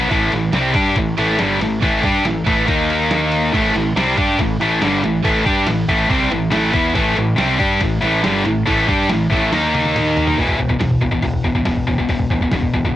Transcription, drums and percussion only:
0.11 kick loud
0.11 ride loud
0.32 ride medium
0.53 snare loud
0.53 ride loud
0.74 kick loud
0.74 ride medium
0.96 kick medium
0.96 ride loud
1.18 ride medium
1.39 snare loud
1.39 ride loud
1.61 ride medium
1.82 kick loud
1.82 ride loud
2.03 kick loud
2.03 ride medium
2.25 snare loud
2.25 ride loud
2.47 kick loud
2.47 ride medium
2.68 kick loud
2.68 ride loud
2.90 ride medium
3.11 snare loud
3.11 ride loud
3.32 ride medium
3.54 kick loud
3.54 crash loud
3.76 ride medium
3.97 snare loud
3.97 ride loud
4.17 kick loud
4.17 ride medium
4.39 kick medium
4.39 ride loud
4.61 ride medium
4.82 snare loud
4.82 ride loud
5.04 ride medium
5.25 kick loud
5.25 ride loud
5.46 kick loud
5.46 ride medium
5.67 snare loud
5.67 ride loud
5.89 kick loud
5.89 ride medium
6.10 kick loud
6.10 ride loud
6.32 ride medium
6.52 snare loud
6.52 ride loud
6.74 kick loud
6.74 ride medium
6.95 kick loud
6.95 ride loud
7.17 ride medium
7.38 snare loud
7.38 ride loud
7.60 kick loud
7.60 ride medium
7.81 kick loud
7.81 ride loud
8.02 ride medium
8.24 snare loud
8.24 ride loud
8.45 ride medium
8.67 kick loud
8.67 ride loud
8.88 kick loud
8.88 ride medium
9.09 snare loud
9.09 ride loud
9.31 kick loud
9.31 ride medium
9.53 snare medium
9.53 ride loud
9.75 high tom medium
9.75 ride medium
9.86 high tom medium
9.96 mid tom medium
9.96 ride loud
10.17 floor tom loud
10.17 ride medium
10.27 floor tom medium
10.38 kick medium
10.38 open hi-hat medium
10.49 kick medium
10.59 kick medium
10.70 kick medium
10.80 kick medium
10.80 snare loud
10.80 open hi-hat medium
10.91 kick medium
11.02 kick medium
11.12 kick medium
11.22 kick medium
11.22 open hi-hat medium
11.34 kick medium
11.44 kick medium
11.55 kick medium
11.66 kick medium
11.66 snare loud
11.66 open hi-hat medium
11.77 kick medium
11.88 kick medium
11.98 kick medium
12.09 kick medium
12.09 open hi-hat medium
12.20 kick medium
12.30 kick medium
12.41 kick medium
12.51 kick medium
12.51 snare medium
12.51 open hi-hat medium
12.62 kick medium
12.73 kick medium
12.85 kick medium

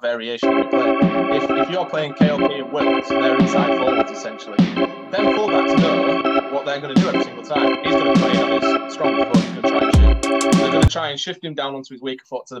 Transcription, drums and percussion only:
1.02 snare loud
2.21 snare loud
3.40 snare loud
3.58 snare soft
4.59 snare loud
5.78 snare loud
6.96 snare loud
8.15 snare loud
8.33 snare soft
9.34 snare loud
9.94 kick loud
9.94 closed hi-hat medium
10.23 closed hi-hat soft
10.41 closed hi-hat soft
10.53 snare loud
10.53 closed hi-hat medium
10.82 kick loud
10.82 closed hi-hat soft

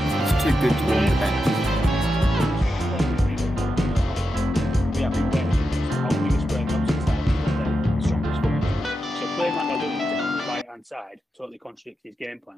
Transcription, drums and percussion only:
0.10 crash medium
0.10 shaker loud
0.29 kick loud
0.29 crash medium
0.29 shaker medium
0.49 kick medium
0.49 crash medium
0.49 shaker loud
0.61 snare soft
0.69 snare loud
0.69 crash medium
0.69 shaker medium
0.88 crash medium
0.88 shaker loud
1.08 kick loud
1.08 crash medium
1.08 shaker medium
1.25 crash medium
1.25 shaker loud
1.45 snare loud
1.45 crash medium
1.45 shaker medium
1.64 crash medium
1.64 shaker loud
1.75 shaker soft
1.84 kick loud
1.84 shaker medium
2.02 shaker medium
2.13 shaker soft
2.22 kick medium
2.22 shaker medium
2.40 snare medium
2.40 shaker medium
2.61 kick loud
2.61 crash medium
2.81 closed hi-hat medium
2.99 snare loud
2.99 closed hi-hat medium
3.18 kick medium
3.18 closed hi-hat medium
3.38 closed hi-hat medium
3.58 closed hi-hat medium
3.77 snare loud
3.77 closed hi-hat medium
3.96 kick medium
3.96 closed hi-hat medium
4.16 closed hi-hat medium
4.37 closed hi-hat medium
4.56 snare loud
4.56 closed hi-hat medium
4.74 kick medium
4.74 closed hi-hat medium
4.95 closed hi-hat medium
5.14 closed hi-hat medium
5.33 snare loud
5.33 closed hi-hat medium
5.53 kick medium
5.53 closed hi-hat medium
5.73 closed hi-hat medium
5.92 closed hi-hat medium
6.10 snare loud
6.10 closed hi-hat medium
6.30 kick medium
6.30 closed hi-hat medium
6.49 closed hi-hat medium
6.69 closed hi-hat medium
6.88 snare medium
6.88 closed hi-hat medium
7.07 kick medium
7.07 closed hi-hat medium
7.27 kick loud
7.27 snare medium
7.47 snare medium
7.85 high tom medium
8.05 mid tom medium
8.44 floor tom medium
8.63 floor tom medium

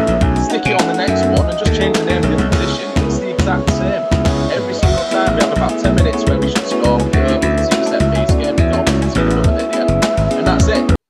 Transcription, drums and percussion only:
0.07 closed hi-hat medium
0.21 kick loud
0.21 closed hi-hat medium
0.36 closed hi-hat soft
0.50 closed hi-hat medium
0.65 closed hi-hat medium
0.79 snare loud
0.79 clap medium
0.79 closed hi-hat medium
0.94 closed hi-hat soft
1.08 closed hi-hat medium
1.23 closed hi-hat soft
1.37 kick loud
1.37 closed hi-hat loud
1.52 closed hi-hat soft
1.66 kick medium
1.66 closed hi-hat medium
1.81 closed hi-hat soft
1.95 snare loud
1.95 clap medium
1.95 closed hi-hat medium
2.10 closed hi-hat soft
2.23 closed hi-hat medium
2.38 closed hi-hat medium
2.52 kick loud
2.52 snare medium
2.52 crash medium
2.96 kick loud
2.96 snare loud
3.39 kick loud
3.39 snare loud
3.67 kick loud
3.67 snare loud
4.12 kick loud
4.12 snare medium
4.25 kick loud
4.25 snare loud
4.25 crash medium
4.83 kick loud
4.83 closed hi-hat medium
4.83 crash medium
4.98 closed hi-hat soft
5.11 closed hi-hat medium
5.27 closed hi-hat medium
5.40 snare loud
5.40 clap medium
5.40 closed hi-hat medium
5.56 closed hi-hat medium
5.69 closed hi-hat medium
5.84 closed hi-hat soft
5.98 kick loud
5.98 closed hi-hat loud
6.13 closed hi-hat medium
6.27 kick loud
6.27 closed hi-hat medium
6.42 closed hi-hat soft
6.56 snare loud
6.56 clap loud
6.56 closed hi-hat medium
6.71 closed hi-hat medium
6.84 closed hi-hat medium
7.00 closed hi-hat medium
7.13 kick loud
7.13 closed hi-hat medium
7.28 closed hi-hat medium
7.42 closed hi-hat medium
7.58 closed hi-hat soft
7.71 snare loud
7.71 clap medium
7.71 closed hi-hat medium
7.87 closed hi-hat medium
8.00 closed hi-hat medium
8.15 closed hi-hat soft
8.29 kick loud
8.29 closed hi-hat loud
8.44 closed hi-hat medium
8.58 kick loud
8.58 closed hi-hat medium
8.73 closed hi-hat soft
8.87 snare loud
8.87 clap medium
8.87 closed hi-hat medium
9.02 closed hi-hat medium
9.15 closed hi-hat medium
9.31 closed hi-hat medium
9.44 kick loud
9.44 closed hi-hat medium
9.59 closed hi-hat medium
9.73 closed hi-hat medium
9.88 closed hi-hat medium
10.02 snare loud
10.02 clap medium
10.02 closed hi-hat medium
10.17 closed hi-hat medium
10.31 closed hi-hat medium
10.46 closed hi-hat soft
10.60 kick loud
10.60 closed hi-hat loud
10.75 closed hi-hat medium
10.89 kick loud
10.89 closed hi-hat medium

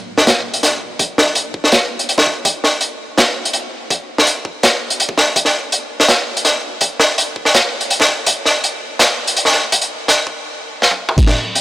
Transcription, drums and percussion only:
0.18 snare medium
0.27 snare loud
0.27 closed hi-hat medium
0.54 closed hi-hat medium
0.63 snare soft
0.63 closed hi-hat medium
0.99 kick loud
0.99 closed hi-hat medium
1.18 snare medium
1.35 closed hi-hat medium
1.54 kick medium
1.64 snare medium
1.72 snare loud
1.72 closed hi-hat medium
1.99 closed hi-hat medium
2.09 closed hi-hat medium
2.18 kick loud
2.18 snare medium
2.27 kick medium
2.45 kick loud
2.45 closed hi-hat medium
2.64 snare medium
2.81 closed hi-hat medium
3.18 snare loud
3.18 snare medium
3.18 closed hi-hat medium
3.45 closed hi-hat medium
3.53 closed hi-hat medium
3.90 kick loud
3.90 closed hi-hat medium
4.18 snare medium
4.27 closed hi-hat medium
4.45 kick medium
4.63 snare loud
4.63 snare soft
4.63 closed hi-hat medium
4.90 closed hi-hat soft
5.00 closed hi-hat medium
5.09 kick loud
5.18 kick medium
5.18 snare medium
5.36 kick loud
5.36 closed hi-hat medium
5.45 snare soft
5.72 closed hi-hat medium
6.00 snare medium
6.08 snare loud
6.08 closed hi-hat medium
6.37 closed hi-hat medium
6.45 snare soft
6.45 closed hi-hat medium
6.81 kick loud
6.81 closed hi-hat medium
7.00 snare medium
7.18 closed hi-hat medium
7.36 kick medium
7.45 snare medium
7.54 snare loud
7.54 closed hi-hat medium
7.81 closed hi-hat soft
7.90 closed hi-hat medium
8.00 kick loud
8.00 snare medium
8.09 kick medium
8.26 kick loud
8.26 closed hi-hat medium
8.45 snare medium
8.64 closed hi-hat medium
8.99 snare loud
8.99 snare medium
8.99 closed hi-hat medium
9.27 closed hi-hat medium
9.37 closed hi-hat medium
9.45 snare medium
9.47 snare soft
9.50 snare soft
9.52 snare soft
9.54 snare soft
9.56 snare soft
9.59 snare soft
9.61 snare soft
9.72 kick loud
9.72 closed hi-hat medium
9.81 closed hi-hat medium
10.08 snare medium
10.08 closed hi-hat medium
10.27 kick medium
10.82 snare medium
10.91 high tom medium
11.09 mid tom medium
11.18 kick loud
11.18 closed hi-hat medium
11.18 crash loud
11.27 snare medium
11.55 closed hi-hat medium

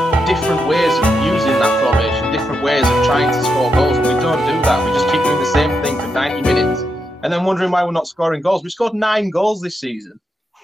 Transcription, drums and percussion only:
0.13 bombo rim medium
0.13 bombo low medium
0.13 shaker soft
0.42 shaker medium
0.58 bombo rim medium
0.58 shaker soft
0.73 bombo rim soft
1.03 bombo rim medium
1.03 bombo low medium
1.03 shaker loud
1.48 bombo rim medium
1.64 shaker medium
1.78 bombo rim soft
1.93 bombo rim medium
1.93 bombo low medium
1.93 shaker soft
2.38 bombo rim medium
2.38 shaker soft
2.53 bombo rim soft
2.83 bombo rim medium
2.83 bombo low medium
2.83 shaker loud
3.29 bombo rim medium
3.43 shaker medium
3.58 bombo rim soft
3.73 bombo rim medium
3.73 bombo low medium
3.73 shaker soft
4.04 shaker medium
4.19 bombo rim medium
4.19 shaker soft
4.34 bombo rim soft
4.63 bombo rim medium
4.63 bombo low medium
4.63 shaker loud
4.79 shaker soft
4.94 bombo rim soft
5.09 bombo rim medium
5.25 bombo rim soft
5.25 shaker loud
5.40 bombo rim soft
5.55 bombo rim medium
5.55 bombo low medium
5.85 bombo rim soft
5.85 shaker medium
5.99 bombo rim medium
5.99 shaker soft
6.15 bombo rim soft
6.45 bombo low medium
6.45 shaker medium

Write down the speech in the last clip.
different ways of using that formation, different ways of trying to score goals. And we don't do that. We just keep doing the same thing for 90 minutes and then wondering why we're not scoring goals. We scored nine goals this season.